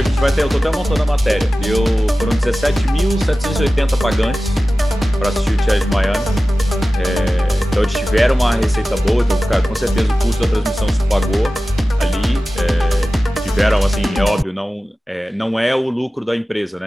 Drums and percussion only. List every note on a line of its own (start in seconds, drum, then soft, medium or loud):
0.05 kick loud
0.05 snare loud
0.05 closed hi-hat medium
0.05 ride medium
0.05 crash loud
0.05 shaker soft
0.17 closed hi-hat medium
0.28 open hi-hat loud
0.28 ride medium
0.28 shaker medium
0.40 cross-stick medium
0.40 closed hi-hat medium
0.40 shaker soft
0.51 kick loud
0.51 snare loud
0.51 closed hi-hat medium
0.51 ride medium
0.51 shaker soft
0.62 cross-stick medium
0.62 snare soft
0.62 closed hi-hat medium
0.73 cross-stick medium
0.73 open hi-hat loud
0.73 ride medium
0.73 shaker medium
0.85 closed hi-hat medium
0.85 shaker soft
0.96 kick loud
0.96 snare loud
0.96 closed hi-hat medium
0.96 ride medium
0.96 shaker soft
1.07 closed hi-hat medium
1.18 open hi-hat loud
1.18 ride medium
1.18 shaker medium
1.30 closed hi-hat medium
1.30 ride soft
1.30 shaker soft
1.40 kick loud
1.40 snare loud
1.40 closed hi-hat medium
1.40 ride medium
1.40 shaker soft
1.53 closed hi-hat medium
1.63 open hi-hat loud
1.63 ride medium
1.63 shaker medium
1.75 closed hi-hat medium
1.75 shaker soft
1.86 kick loud
1.86 snare loud
1.86 closed hi-hat medium
1.86 ride medium
1.86 shaker soft
1.97 snare medium
1.97 closed hi-hat medium
2.09 open hi-hat loud
2.09 ride medium
2.09 shaker medium
2.20 cross-stick medium
2.20 closed hi-hat medium
2.20 shaker soft
2.30 kick loud
2.30 snare loud
2.30 closed hi-hat medium
2.30 ride medium
2.30 shaker soft
2.43 cross-stick medium
2.43 closed hi-hat medium
2.54 cross-stick medium
2.54 open hi-hat loud
2.54 open hi-hat medium
2.54 shaker medium
2.65 closed hi-hat medium
2.65 shaker soft
2.76 kick loud
2.76 snare loud
2.76 closed hi-hat medium
2.76 ride medium
2.76 shaker soft
2.88 closed hi-hat medium
2.99 open hi-hat loud
2.99 ride medium
2.99 shaker medium
3.10 closed hi-hat medium
3.10 shaker soft
3.20 kick loud
3.20 snare loud
3.20 closed hi-hat medium
3.20 ride medium
3.20 shaker soft
3.33 closed hi-hat medium
3.44 open hi-hat loud
3.44 ride medium
3.44 shaker medium
3.56 closed hi-hat medium
3.56 shaker soft
3.66 kick loud
3.66 snare loud
3.66 closed hi-hat medium
3.66 ride medium
3.66 shaker soft
3.78 closed hi-hat medium
3.89 open hi-hat loud
3.89 ride medium
3.89 shaker medium
4.01 cross-stick medium
4.01 closed hi-hat medium
4.01 shaker soft
4.11 kick loud
4.11 snare loud
4.11 closed hi-hat medium
4.11 ride medium
4.11 shaker soft
4.23 cross-stick loud
4.23 snare soft
4.23 closed hi-hat medium
4.34 cross-stick loud
4.34 open hi-hat loud
4.34 ride medium
4.34 shaker medium
4.46 closed hi-hat medium
4.46 shaker soft
4.56 kick loud
4.56 snare loud
4.56 closed hi-hat medium
4.56 ride medium
4.56 shaker soft
4.68 closed hi-hat medium
4.79 open hi-hat loud
4.79 ride medium
4.79 shaker medium
4.91 closed hi-hat medium
4.91 ride soft
4.91 shaker soft
5.02 kick loud
5.02 snare loud
5.02 closed hi-hat medium
5.02 ride medium
5.02 shaker soft
5.13 closed hi-hat medium
5.24 open hi-hat loud
5.24 ride medium
5.24 shaker medium
5.36 closed hi-hat medium
5.36 shaker soft
5.47 kick loud
5.47 snare loud
5.47 closed hi-hat medium
5.47 ride medium
5.47 shaker soft
5.58 snare medium
5.58 closed hi-hat medium
5.69 open hi-hat loud
5.69 ride medium
5.69 shaker medium
5.81 cross-stick medium
5.81 closed hi-hat medium
5.81 shaker soft
5.91 kick loud
5.91 snare loud
5.91 closed hi-hat medium
5.91 ride medium
5.91 shaker soft
6.04 cross-stick loud
6.04 closed hi-hat medium
6.14 cross-stick loud
6.14 open hi-hat medium
6.14 open hi-hat loud
6.14 shaker medium
6.26 closed hi-hat medium
6.26 shaker soft
6.37 kick loud
6.37 snare loud
6.37 closed hi-hat medium
6.37 ride medium
6.37 shaker soft
6.49 closed hi-hat medium
6.60 cross-stick medium
6.60 open hi-hat loud
6.60 ride medium
6.60 shaker medium
6.71 closed hi-hat medium
6.71 shaker soft
6.82 kick loud
6.82 snare loud
6.82 closed hi-hat medium
6.82 ride medium
6.82 shaker soft
6.94 closed hi-hat medium
7.05 open hi-hat loud
7.05 ride medium
7.05 shaker medium
7.16 closed hi-hat medium
7.16 shaker soft
7.27 kick loud
7.27 snare loud
7.27 closed hi-hat medium
7.27 ride medium
7.27 shaker soft
7.39 closed hi-hat soft
7.50 open hi-hat loud
7.50 ride medium
7.50 shaker medium
7.62 cross-stick medium
7.62 closed hi-hat medium
7.62 shaker soft
7.72 kick loud
7.72 snare loud
7.72 closed hi-hat medium
7.72 ride loud
7.72 shaker soft
7.84 cross-stick loud
7.84 snare soft
7.84 closed hi-hat medium
7.94 cross-stick loud
7.94 open hi-hat loud
7.94 ride medium
7.94 shaker medium
8.07 closed hi-hat medium
8.07 shaker soft
8.18 kick loud
8.18 snare loud
8.18 closed hi-hat medium
8.18 ride medium
8.18 shaker soft
8.29 closed hi-hat medium
8.40 open hi-hat loud
8.40 ride medium
8.40 shaker medium
8.52 closed hi-hat medium
8.52 ride soft
8.52 shaker soft
8.63 kick loud
8.63 snare loud
8.63 closed hi-hat medium
8.63 ride medium
8.63 shaker soft
8.74 closed hi-hat soft
8.85 open hi-hat loud
8.85 ride medium
8.85 shaker medium
8.97 closed hi-hat medium
8.97 shaker soft
9.08 kick loud
9.08 snare loud
9.08 closed hi-hat medium
9.08 ride medium
9.08 shaker soft
9.19 snare medium
9.19 closed hi-hat medium
9.30 open hi-hat loud
9.30 ride medium
9.30 shaker medium
9.42 cross-stick medium
9.42 closed hi-hat medium
9.42 shaker soft
9.53 kick loud
9.53 snare loud
9.53 closed hi-hat medium
9.53 ride medium
9.53 shaker soft
9.64 cross-stick medium
9.64 closed hi-hat medium
9.75 cross-stick medium
9.75 open hi-hat medium
9.75 open hi-hat loud
9.75 shaker medium
9.87 closed hi-hat medium
9.87 shaker soft
9.98 kick loud
9.98 snare loud
9.98 closed hi-hat medium
9.98 ride medium
9.98 shaker soft
10.10 closed hi-hat medium
10.21 open hi-hat loud
10.21 ride medium
10.21 shaker medium
10.32 closed hi-hat medium
10.32 shaker soft
10.43 kick loud
10.43 snare loud
10.43 closed hi-hat medium
10.43 ride medium
10.43 shaker soft
10.55 closed hi-hat soft
10.65 open hi-hat loud
10.65 ride medium
10.65 shaker medium
10.77 closed hi-hat medium
10.77 shaker soft
10.88 kick loud
10.88 snare loud
10.88 closed hi-hat medium
10.88 ride medium
10.88 shaker soft
11.00 closed hi-hat medium
11.11 open hi-hat loud
11.11 ride medium
11.11 shaker medium
11.22 cross-stick medium
11.22 closed hi-hat medium
11.22 shaker soft
11.33 kick loud
11.33 snare loud
11.33 closed hi-hat medium
11.33 ride medium
11.33 shaker soft
11.44 cross-stick medium
11.44 snare soft
11.44 closed hi-hat medium
11.56 cross-stick medium
11.56 open hi-hat loud
11.56 ride medium
11.56 shaker medium
11.68 closed hi-hat medium
11.68 shaker soft
11.78 kick loud
11.78 snare loud
11.78 closed hi-hat medium
11.78 ride loud
11.78 shaker soft
11.90 closed hi-hat medium
12.01 open hi-hat loud
12.01 ride medium
12.01 shaker medium
12.12 closed hi-hat medium
12.12 ride soft
12.12 shaker soft
12.23 kick loud
12.23 snare loud
12.23 closed hi-hat medium
12.23 ride medium
12.23 shaker soft
12.35 closed hi-hat soft
12.46 open hi-hat loud
12.46 ride medium
12.46 shaker medium
12.58 closed hi-hat medium
12.58 shaker soft
12.69 kick loud
12.69 snare loud
12.69 closed hi-hat medium
12.69 ride loud
12.69 shaker soft
12.80 snare soft
12.80 closed hi-hat medium
12.91 open hi-hat loud
12.91 ride medium
12.91 shaker medium
13.03 cross-stick medium
13.03 closed hi-hat medium
13.03 shaker soft
13.13 kick loud
13.13 snare loud
13.13 closed hi-hat medium
13.13 ride medium
13.13 shaker soft
13.25 cross-stick medium
13.25 closed hi-hat medium
13.36 cross-stick medium
13.36 open hi-hat medium
13.36 open hi-hat loud
13.36 shaker medium
13.48 closed hi-hat medium
13.48 shaker soft
13.59 kick loud
13.59 snare loud
13.59 snare medium
13.59 closed hi-hat medium
13.59 ride medium
13.59 shaker soft
13.65 snare medium
13.65 ride medium
13.70 cross-stick medium
13.70 snare loud
13.70 closed hi-hat medium
13.70 ride medium
13.76 snare medium
13.76 ride medium
13.81 open hi-hat loud
13.81 ride medium
13.81 shaker medium
13.93 closed hi-hat medium
13.93 shaker soft
14.04 snare loud
14.04 closed hi-hat medium
14.04 high tom medium
14.04 ride medium
14.04 shaker soft
14.16 closed hi-hat medium
14.16 high tom medium
14.27 open hi-hat loud
14.27 ride medium
14.27 shaker medium
14.38 closed hi-hat medium
14.38 mid tom medium
14.38 shaker soft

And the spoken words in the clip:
A gente vai ter, eu tô até montando a matéria. Deu, foram 17.780 pagantes para assistir o Challenge Miami. É, então eles tiveram uma receita boa. Então, cara, com certeza o custo da transmissão se pagou ali. É, tiveram, assim, é óbvio, não é, não é o lucro da empresa, né?